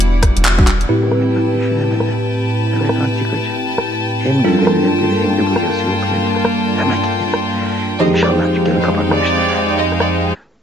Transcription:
Already playing: sub bass E1, analog synth pad G3 B3 D4 F#4, string section G3 E4 D5 F#5
0.00 closed hi-hat
0.23 kick, cross-stick, open hi-hat
0.37 sub bass E1, closed hi-hat
0.45 clap, closed hi-hat
0.58 sub bass D1, tine electric piano G3 D4 F#4, kick
0.67 sub bass E1, clap, open hi-hat
0.81 closed hi-hat
0.89 tine electric piano A2 C4 E4 G4 B4, analog synth pad A2 C4 E4 G4 B4, closed hi-hat
1.03 string section G5, cross-stick
1.11 cross-stick, closed hi-hat
1.27 string section A5
1.34 string section B4, closed hi-hat
1.78 closed hi-hat
2.00 cross-stick
2.14 closed hi-hat
2.23 closed hi-hat
2.67 closed hi-hat
2.81 cross-stick
2.89 cross-stick, closed hi-hat
3.11 closed hi-hat
3.56 closed hi-hat
3.78 cross-stick
3.92 closed hi-hat
4.00 closed hi-hat
4.44 analog synth pad G2 A#3 D4 F4 A5, tine electric piano G3 D4 F4 A4 A#4, string section F4, closed hi-hat
4.59 cross-stick
4.67 cross-stick, closed hi-hat
4.75 string section A#3
4.89 closed hi-hat
5.34 closed hi-hat
5.56 cross-stick
5.70 closed hi-hat
5.78 closed hi-hat
6.22 closed hi-hat
6.36 cross-stick
6.45 cross-stick, closed hi-hat
6.67 closed hi-hat
7.11 closed hi-hat
7.34 cross-stick
7.47 closed hi-hat
7.56 closed hi-hat
8.00 analog synth pad F2 G#3 C4 D#4 G5, tine electric piano F3 D#4 G4 G#4 C5, string section D#4, violin section D#5, closed hi-hat
8.12 string section G#3, cross-stick
8.21 violin section D5, string section F5, cross-stick, closed hi-hat
8.45 closed hi-hat
8.81 violin section C5
8.89 closed hi-hat
9.11 violin section D5, cross-stick
9.25 closed hi-hat
9.34 closed hi-hat
9.78 violin section D#5, closed hi-hat
9.92 cross-stick
10.00 violin section D5, cross-stick, closed hi-hat
10.22 closed hi-hat

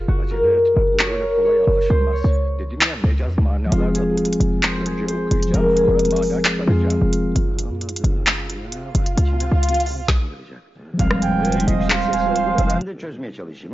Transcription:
Already playing: harp F4 G#4 A#4
0.08 808-style bass F#1, harp F#4
0.31 harp A#4
0.43 808-style bass F#2
0.77 808-style bass F#1
0.99 harp C#5, clap
1.21 harp A#4
1.45 harp C#5
1.67 808-style bass F#1
1.90 808-style bass C#2, harp C5
2.13 harp C#5
2.24 808-style bass C#2
2.81 clap
3.04 808-style bass C#2
3.27 808-style bass F2
3.38 808-style bass C#2
3.66 tine electric piano F3 G#3
3.72 808-style bass F1, tine electric piano C4, harp F4, closed hi-hat
3.78 tine electric piano G#4
3.95 harp G#4, closed hi-hat
4.17 closed hi-hat
4.25 closed hi-hat
4.33 closed hi-hat
4.40 808-style bass F1, closed hi-hat
4.63 harp C5, clap, closed hi-hat
4.86 harp G#4, closed hi-hat
5.08 harp C5, closed hi-hat
5.31 808-style bass F1, closed hi-hat
5.43 closed hi-hat
5.48 tine electric piano F3 G#3
5.54 808-style bass F1, tine electric piano C4, harp A#4, closed hi-hat
5.60 tine electric piano G#4
5.77 harp G#4, closed hi-hat
5.88 808-style bass F1
5.99 closed hi-hat
6.05 closed hi-hat
6.11 closed hi-hat
6.16 closed hi-hat
6.22 open hi-hat
6.45 clap, closed hi-hat
6.65 808-style bass F2, tine electric piano F3 G#3 C4, harp F4
6.70 tine electric piano G#4
6.90 closed hi-hat
7.01 808-style bass F1
7.13 closed hi-hat
7.36 808-style bass F#1, closed hi-hat, swell
7.59 closed hi-hat
7.70 808-style bass F#2
7.81 closed hi-hat
7.89 closed hi-hat
7.96 closed hi-hat
8.04 808-style bass F#1, closed hi-hat
8.26 clap, closed hi-hat
8.50 closed hi-hat
8.72 closed hi-hat
8.95 808-style bass F#1, closed hi-hat
9.06 closed hi-hat
9.17 808-style bass C#2, closed hi-hat
9.40 closed hi-hat
9.52 808-style bass C#2
9.63 closed hi-hat
9.69 closed hi-hat
9.74 closed hi-hat
9.80 closed hi-hat
9.86 open hi-hat
10.08 kick, snare
10.94 tine electric piano F3 G#3
10.99 808-style bass F1, analog synth pad F3 F4 C5 F5, tine electric piano C4, harp F5, closed hi-hat, impact
11.05 tine electric piano G3
11.11 cross-stick
11.22 soft synth lead G5, harp G#5, closed hi-hat
11.45 closed hi-hat
11.52 closed hi-hat
11.60 closed hi-hat
11.67 808-style bass F1, soft synth lead D#5, closed hi-hat
11.90 soft synth lead F5, harp C6, clap, closed hi-hat
12.13 harp G#5, closed hi-hat
12.35 harp C6, closed hi-hat
12.58 808-style bass F1, closed hi-hat
12.70 closed hi-hat
12.76 tine electric piano F3 G#3

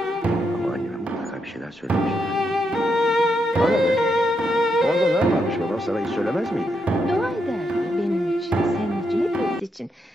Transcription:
Already playing: horsehead fiddle G4
0.24 horsehead fiddle F4, frame drum
0.66 frame drum
1.07 frame drum
1.48 frame drum
1.90 horsehead fiddle G4, frame drum
2.31 frame drum
2.73 horsehead fiddle A#4, frame drum
3.55 horsehead fiddle C5, frame drum
3.97 horsehead fiddle A#4, frame drum
4.39 horsehead fiddle A#4, frame drum
4.80 horsehead fiddle C5, frame drum
5.21 horsehead fiddle F4, frame drum
5.30 horsehead fiddle G4
5.39 horsehead fiddle F4
5.46 horsehead fiddle G4
5.54 horsehead fiddle F4
5.61 horsehead fiddle G4, frame drum
5.69 horsehead fiddle F4
5.77 horsehead fiddle G4
5.86 horsehead fiddle F4
5.94 horsehead fiddle G4
6.03 horsehead fiddle F4, frame drum
6.10 horsehead fiddle G4
6.18 horsehead fiddle F4
6.26 horsehead fiddle G4
6.35 horsehead fiddle F4
6.44 horsehead fiddle G4, frame drum
6.51 horsehead fiddle F4
6.58 horsehead fiddle G4
6.67 horsehead fiddle F4
6.73 horsehead fiddle G4
6.83 horsehead fiddle F4, frame drum
6.90 horsehead fiddle G4
6.98 horsehead fiddle F4
7.05 horsehead fiddle G4
7.15 horsehead fiddle F4
7.23 horsehead fiddle G4
7.29 horsehead fiddle F4, frame drum
7.70 frame drum
8.09 horsehead fiddle F4, frame drum
8.50 horsehead fiddle F4, frame drum
8.57 horsehead fiddle G4
8.65 horsehead fiddle F4
8.74 horsehead fiddle G4
8.83 horsehead fiddle F4
8.91 horsehead fiddle G4
9.00 horsehead fiddle F4
9.15 frame drum
9.33 horsehead fiddle G4, frame drum

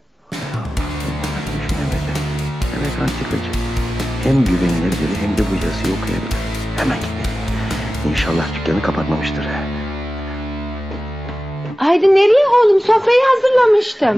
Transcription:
0.32 snare
0.43 high tom
0.54 mid tom
0.65 floor tom
0.77 fingered electric bass D2, distorted electric guitar D3 A3 D4, kick, ride
0.89 snare
1.00 ride
1.24 snare, ride
1.46 fingered electric bass A1, ride
1.69 fingered electric bass D2, kick, ride
1.92 kick, ride
2.15 snare, ride
2.39 ride
2.61 fingered electric bass A#1, distorted electric guitar A#2 F3 A#3, kick, ride
2.85 ride
3.08 snare, ride
3.31 fingered electric bass F2, ride
3.53 fingered electric bass A#1, kick, ride
3.76 kick, ride
4.00 snare, ride
4.23 ride
4.46 fingered electric bass A1, distorted electric guitar A2 E3 A3, kick, ride
4.58 snare
4.69 ride
4.92 snare, ride
5.15 fingered electric bass E2, ride
5.37 fingered electric bass A1, kick, ride
5.61 kick, ride
5.84 snare, ride
6.07 ride
6.31 fingered electric bass A1, distorted electric guitar A2 E3 A3, kick, ride
6.54 ride
6.78 snare, ride
7.01 fingered electric bass E2, ride
7.24 fingered electric bass A1, kick, ride
7.48 fingered electric bass A1, kick, ride
7.71 fingered electric bass B1, snare, ride
7.94 fingered electric bass C#2, ride
8.18 fingered electric bass D2, distorted electric guitar D3 A3, kick, crash
8.22 distorted electric guitar D4

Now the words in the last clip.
Hay Allah bu neden düşünemedim. Evet antikacı. Hem güvenilir biri hem de bu yazıyı okuyabilir. Hemen gitmeliyim. İnşallah dükkanı kapatmamıştır. Aydın nereye oğlum sofrayı hazırlamıştım.